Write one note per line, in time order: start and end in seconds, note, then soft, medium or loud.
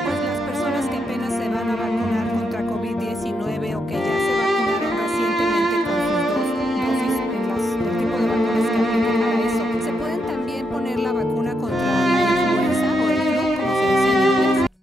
0.00 0.10 F3 soft
0.00 0.34 A#3 soft
0.00 0.12 F4 soft
0.07 2.00 G2 medium
0.07 0.53 D4 medium
0.35 0.83 A#3 soft
0.54 0.81 D4 medium
0.60 1.30 F4 soft
0.79 1.06 C4 medium
0.83 1.54 A#3 soft
1.04 2.97 G3 soft
1.04 2.97 A#3 medium
1.30 1.79 F4 soft
1.55 2.25 A#3 soft
1.79 2.50 F4 soft
2.02 3.94 G2 medium
2.26 2.74 A#3 soft
2.51 3.21 F4 soft
2.75 3.93 A#3 soft
2.98 3.88 G3 soft
3.22 3.94 F4 soft
3.46 3.69 D3 soft
3.70 3.94 D#3 soft
3.93 5.86 F3 medium
3.93 4.89 A#3 soft
3.93 4.18 D4 soft
3.97 4.81 G4 medium
4.19 4.41 D4 soft
4.41 4.66 D4 soft
4.66 5.13 D4 soft
4.81 4.93 D#4 medium
4.89 6.82 A#3 soft
4.89 5.86 F4 medium
5.13 5.39 D4 soft
5.39 5.63 D4 soft
5.63 6.11 D4 soft
5.86 7.79 F3 medium
5.86 6.37 D4 medium
6.12 6.59 D4 soft
6.36 7.31 C4 medium
6.36 7.07 A4 medium
6.60 7.31 D4 soft
6.83 8.76 A#3 soft
7.08 7.55 A4 soft
7.32 10.68 A#3 medium
7.32 8.05 D4 soft
7.56 7.74 A4 soft
7.80 9.73 F3 medium
8.06 8.53 D4 soft
8.30 9.01 A4 medium
8.54 9.26 D4 soft
8.78 10.70 A#3 soft
9.03 9.50 A4 soft
9.27 9.99 D4 soft
9.53 10.22 A4 soft
9.74 11.70 F3 medium
10.00 10.47 D4 soft
10.24 10.95 A4 soft
10.48 11.70 D4 soft
10.71 11.69 A#3 soft
10.96 11.64 A4 soft
11.20 11.45 D#3 soft
11.46 11.68 D3 soft
11.69 12.66 C3 medium
11.69 11.93 G3 medium
11.69 12.18 C4 soft
11.69 12.43 D#4 medium
11.69 12.63 F4 medium
11.93 13.87 G3 medium
12.20 12.91 C4 soft
12.43 13.17 D#4 soft
12.67 13.63 G2 medium
12.67 13.60 D#4 medium
12.93 13.40 C4 soft
13.18 14.36 D#4 medium
13.42 14.12 C4 medium
13.62 14.60 C3 medium
13.62 14.55 G4 medium
13.88 14.67 G3 medium
14.13 14.67 C4 soft
14.38 14.67 D#4 soft
14.61 14.67 G2 medium
14.61 14.67 F4 medium